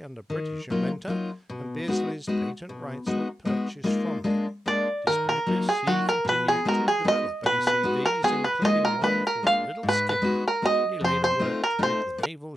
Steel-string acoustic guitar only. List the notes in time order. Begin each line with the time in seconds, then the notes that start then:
0.30 D#3
0.70 F#3 A#3 D#4 F4
1.08 F#3 A#3 D#4 F4
1.50 B2
1.88 G#3 B3 D#4 F#4
2.27 G#3 B3 D#4 F#4
2.69 B2
3.06 G#3 B3 D#4 F#4
3.45 G#3 B3 D#4 F#4
3.84 G#3 A#3 D#4 F4
4.24 G#3 A#3 D4 F4
4.66 G#3 A#3 D4 F4
5.08 D#3
5.46 F#3 A#3 D#4 F4
5.87 F#3 A#3 D#4 F4
6.25 B2
6.65 G#3 B3 D#4 F#4
7.04 G#3 B3 D#4 F#4
7.44 B2
7.83 G#3 B3 D#4 F#4
8.23 G#3 B3 D#4 F#4
8.62 G#3 A#3 D#4 F4
9.01 G#3 A#3 D4 F4
9.43 G#3 A#3 D4 F4
9.83 G#2
10.22 G#3 B3 D#4 F#4
10.62 G#3 B3 D#4 F#4
11.01 F2
11.40 A3 C4 D#4 F4
11.79 A3 C4 D#4 F4
12.18 A#2